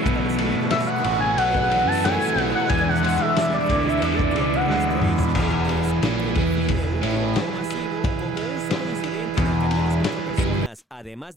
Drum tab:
CC |----------------|----------------|x---------------|----------------|
RD |x-x-x-x-x-x-x-x-|x-x-x-x-x-x-----|--x-x-x-x-x-x-x-|x-x-x-x-x-x-x-x-|
SD |----o-------o-o-|-o--o-------o---|---oo-------oo--|----o-------o---|
T2 |----------------|--------------o-|----------------|----------------|
FT |----------------|---------------o|----------------|----------------|
BD |o--------o------|o-----o--o------|o-----o-o-------|o-------o-----o-|